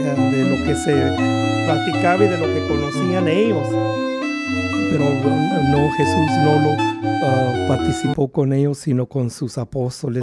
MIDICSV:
0, 0, Header, 1, 4, 480
1, 0, Start_track
1, 0, Tempo, 502934
1, 163, Time_signature, 5, 2, 24, 8
1, 3044, Tempo, 511945
1, 7683, End_track
2, 0, Start_track
2, 0, Title_t, "Violin"
2, 0, Program_c, 0, 40
2, 0, Note_on_c, 0, 72, 66
2, 150, Note_off_c, 0, 72, 0
2, 159, Note_on_c, 0, 76, 75
2, 642, Note_on_c, 0, 78, 76
2, 656, Note_off_c, 0, 76, 0
2, 1124, Note_on_c, 0, 76, 87
2, 1139, Note_off_c, 0, 78, 0
2, 1610, Note_on_c, 0, 78, 90
2, 1624, Note_off_c, 0, 76, 0
2, 1851, Note_on_c, 0, 76, 78
2, 1865, Note_off_c, 0, 78, 0
2, 2323, Note_on_c, 0, 74, 74
2, 2337, Note_off_c, 0, 76, 0
2, 3052, Note_on_c, 0, 72, 69
2, 3066, Note_off_c, 0, 74, 0
2, 3526, Note_off_c, 0, 72, 0
2, 3530, Note_on_c, 0, 72, 88
2, 4007, Note_on_c, 0, 76, 85
2, 4021, Note_off_c, 0, 72, 0
2, 4726, Note_off_c, 0, 76, 0
2, 4732, Note_on_c, 0, 76, 61
2, 4955, Note_off_c, 0, 76, 0
2, 4973, Note_on_c, 0, 79, 78
2, 5457, Note_on_c, 0, 81, 84
2, 5471, Note_off_c, 0, 79, 0
2, 5938, Note_on_c, 0, 79, 83
2, 5952, Note_off_c, 0, 81, 0
2, 6406, Note_off_c, 0, 79, 0
2, 6411, Note_on_c, 0, 81, 88
2, 6518, Note_off_c, 0, 81, 0
2, 6647, Note_on_c, 0, 79, 83
2, 7126, Note_on_c, 0, 78, 73
2, 7140, Note_off_c, 0, 79, 0
2, 7683, Note_off_c, 0, 78, 0
2, 7683, End_track
3, 0, Start_track
3, 0, Title_t, "Marimba"
3, 0, Program_c, 1, 12
3, 0, Note_on_c, 1, 60, 63
3, 102, Note_off_c, 1, 60, 0
3, 165, Note_on_c, 1, 60, 78
3, 343, Note_off_c, 1, 60, 0
3, 405, Note_on_c, 1, 62, 63
3, 583, Note_off_c, 1, 62, 0
3, 643, Note_on_c, 1, 64, 64
3, 821, Note_off_c, 1, 64, 0
3, 886, Note_on_c, 1, 64, 71
3, 1063, Note_off_c, 1, 64, 0
3, 1122, Note_on_c, 1, 60, 69
3, 1301, Note_off_c, 1, 60, 0
3, 1361, Note_on_c, 1, 62, 57
3, 1540, Note_off_c, 1, 62, 0
3, 1600, Note_on_c, 1, 64, 68
3, 1780, Note_off_c, 1, 64, 0
3, 1840, Note_on_c, 1, 62, 64
3, 2020, Note_off_c, 1, 62, 0
3, 2081, Note_on_c, 1, 64, 65
3, 2261, Note_off_c, 1, 64, 0
3, 2322, Note_on_c, 1, 66, 58
3, 2502, Note_off_c, 1, 66, 0
3, 2562, Note_on_c, 1, 64, 63
3, 2742, Note_off_c, 1, 64, 0
3, 2803, Note_on_c, 1, 60, 54
3, 2985, Note_off_c, 1, 60, 0
3, 3048, Note_on_c, 1, 62, 60
3, 3226, Note_off_c, 1, 62, 0
3, 3285, Note_on_c, 1, 64, 63
3, 3464, Note_off_c, 1, 64, 0
3, 3526, Note_on_c, 1, 64, 63
3, 3704, Note_off_c, 1, 64, 0
3, 3765, Note_on_c, 1, 60, 53
3, 3945, Note_off_c, 1, 60, 0
3, 4005, Note_on_c, 1, 62, 58
3, 4186, Note_off_c, 1, 62, 0
3, 4247, Note_on_c, 1, 60, 54
3, 4428, Note_off_c, 1, 60, 0
3, 4487, Note_on_c, 1, 62, 65
3, 4668, Note_off_c, 1, 62, 0
3, 4732, Note_on_c, 1, 60, 51
3, 4912, Note_off_c, 1, 60, 0
3, 4974, Note_on_c, 1, 60, 67
3, 5154, Note_off_c, 1, 60, 0
3, 5216, Note_on_c, 1, 62, 58
3, 5395, Note_off_c, 1, 62, 0
3, 5457, Note_on_c, 1, 64, 62
3, 5635, Note_off_c, 1, 64, 0
3, 5696, Note_on_c, 1, 64, 62
3, 5875, Note_off_c, 1, 64, 0
3, 5940, Note_on_c, 1, 60, 60
3, 6117, Note_off_c, 1, 60, 0
3, 6173, Note_on_c, 1, 62, 55
3, 6352, Note_off_c, 1, 62, 0
3, 6418, Note_on_c, 1, 64, 70
3, 6594, Note_off_c, 1, 64, 0
3, 6650, Note_on_c, 1, 62, 60
3, 6829, Note_off_c, 1, 62, 0
3, 6884, Note_on_c, 1, 64, 62
3, 7065, Note_off_c, 1, 64, 0
3, 7120, Note_on_c, 1, 66, 55
3, 7301, Note_off_c, 1, 66, 0
3, 7359, Note_on_c, 1, 64, 73
3, 7540, Note_off_c, 1, 64, 0
3, 7596, Note_on_c, 1, 60, 56
3, 7683, Note_off_c, 1, 60, 0
3, 7683, End_track
4, 0, Start_track
4, 0, Title_t, "Bass clarinet"
4, 0, Program_c, 2, 71
4, 162, Note_on_c, 2, 45, 83
4, 265, Note_off_c, 2, 45, 0
4, 406, Note_on_c, 2, 54, 82
4, 507, Note_off_c, 2, 54, 0
4, 528, Note_on_c, 2, 40, 68
4, 731, Note_off_c, 2, 40, 0
4, 880, Note_on_c, 2, 42, 82
4, 1086, Note_off_c, 2, 42, 0
4, 1115, Note_on_c, 2, 45, 78
4, 1738, Note_off_c, 2, 45, 0
4, 1840, Note_on_c, 2, 45, 74
4, 1943, Note_off_c, 2, 45, 0
4, 2082, Note_on_c, 2, 45, 86
4, 2185, Note_off_c, 2, 45, 0
4, 2202, Note_on_c, 2, 45, 58
4, 2305, Note_off_c, 2, 45, 0
4, 2327, Note_on_c, 2, 42, 69
4, 2532, Note_off_c, 2, 42, 0
4, 2563, Note_on_c, 2, 40, 76
4, 2666, Note_off_c, 2, 40, 0
4, 2805, Note_on_c, 2, 50, 70
4, 2927, Note_on_c, 2, 45, 64
4, 2941, Note_off_c, 2, 50, 0
4, 3133, Note_off_c, 2, 45, 0
4, 3288, Note_on_c, 2, 45, 70
4, 3492, Note_off_c, 2, 45, 0
4, 3525, Note_on_c, 2, 45, 79
4, 3731, Note_off_c, 2, 45, 0
4, 4250, Note_on_c, 2, 42, 60
4, 4465, Note_off_c, 2, 42, 0
4, 4486, Note_on_c, 2, 43, 57
4, 4704, Note_off_c, 2, 43, 0
4, 4727, Note_on_c, 2, 45, 62
4, 4945, Note_off_c, 2, 45, 0
4, 4964, Note_on_c, 2, 45, 80
4, 5071, Note_off_c, 2, 45, 0
4, 5204, Note_on_c, 2, 54, 70
4, 5311, Note_off_c, 2, 54, 0
4, 5323, Note_on_c, 2, 40, 61
4, 5534, Note_off_c, 2, 40, 0
4, 5685, Note_on_c, 2, 42, 79
4, 5895, Note_off_c, 2, 42, 0
4, 5923, Note_on_c, 2, 45, 73
4, 6546, Note_off_c, 2, 45, 0
4, 6638, Note_on_c, 2, 45, 73
4, 6746, Note_off_c, 2, 45, 0
4, 6881, Note_on_c, 2, 45, 81
4, 6987, Note_off_c, 2, 45, 0
4, 7006, Note_on_c, 2, 45, 62
4, 7109, Note_off_c, 2, 45, 0
4, 7124, Note_on_c, 2, 42, 69
4, 7331, Note_off_c, 2, 42, 0
4, 7357, Note_on_c, 2, 40, 68
4, 7464, Note_off_c, 2, 40, 0
4, 7599, Note_on_c, 2, 50, 78
4, 7683, Note_off_c, 2, 50, 0
4, 7683, End_track
0, 0, End_of_file